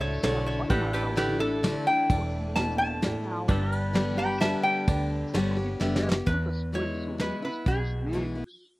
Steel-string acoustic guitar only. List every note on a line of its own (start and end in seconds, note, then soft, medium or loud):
0.00 0.19 A2 loud
0.00 0.21 A3 medium
0.00 0.22 D4 medium
0.00 0.22 E4 medium
0.23 0.67 D3 medium
0.23 0.68 A3 medium
0.23 0.68 D4 medium
0.23 0.69 E4 loud
0.70 1.58 A2 medium
1.16 1.38 D3 medium
1.16 1.39 A3 medium
1.16 1.39 D4 medium
1.16 1.38 E4 medium
1.39 1.63 D4 soft
1.39 1.62 E4 medium
1.63 1.85 D3 medium
1.63 1.86 A3 medium
1.63 1.86 D4 medium
1.63 1.85 E4 medium
1.86 2.10 D4 soft
1.86 2.09 E4 medium
2.10 2.98 E2 medium
2.57 3.01 B2 medium
3.02 3.46 A2 medium
3.48 4.37 G2 medium
3.93 4.17 D3 medium
3.93 4.17 G3 medium
3.93 4.17 B3 medium
3.93 4.16 G4 loud
4.17 4.40 B3 medium
4.17 4.40 G4 medium
4.40 4.85 D3 medium
4.40 4.85 G3 medium
4.40 4.85 B3 loud
4.40 4.86 G4 loud
4.88 5.32 D3 medium
5.34 5.56 D3 medium
5.34 5.56 G3 medium
5.34 5.57 B3 medium
5.34 5.55 G4 medium
5.57 5.80 B3 soft
5.57 5.79 G4 medium
5.80 6.02 D3 medium
5.80 6.03 G3 medium
5.80 6.03 B3 medium
5.80 6.02 G4 loud
6.03 6.27 B3 soft
6.03 6.26 G4 medium
6.26 7.15 E2 medium
6.72 7.17 E3 medium
6.72 7.17 G#3 medium
6.72 7.18 B3 medium
6.72 7.18 E4 medium
7.18 7.41 E3 medium
7.18 7.42 G#3 medium
7.18 7.42 B3 medium
7.18 7.41 E4 medium
7.42 7.66 B3 soft
7.42 7.65 E4 medium
7.66 8.44 B2 medium
8.13 8.35 E3 medium
8.13 8.35 G#3 medium
8.13 8.35 B3 medium
8.13 8.34 E4 medium
8.35 8.44 B3 soft
8.35 8.44 E4 medium